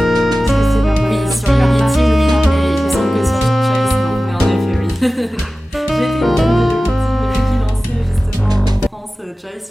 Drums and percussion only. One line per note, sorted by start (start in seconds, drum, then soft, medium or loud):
0.14 snare soft
0.31 snare soft
0.47 hi-hat pedal medium
0.47 ride medium
0.96 ride medium
1.30 snare soft
1.46 hi-hat pedal soft
1.46 ride medium
1.79 ride soft
1.94 ride medium
2.28 snare medium
2.43 hi-hat pedal medium
2.43 ride medium
2.77 ride medium
2.92 ride medium
3.26 kick medium
3.41 hi-hat pedal medium
3.41 ride medium
3.75 ride soft
3.90 ride medium
4.40 snare soft
4.40 hi-hat pedal medium
4.40 ride medium
4.74 kick medium
4.89 ride medium
5.39 hi-hat pedal medium
5.39 ride medium
5.72 ride soft
5.88 ride medium
6.37 hi-hat pedal medium
6.37 ride medium
6.70 ride soft
6.85 ride medium
7.34 hi-hat pedal medium
7.34 ride medium
7.68 ride soft
7.84 ride medium
8.18 kick medium
8.33 hi-hat pedal medium
8.33 ride medium
8.49 snare soft
8.66 snare soft
8.66 ride soft
8.82 ride medium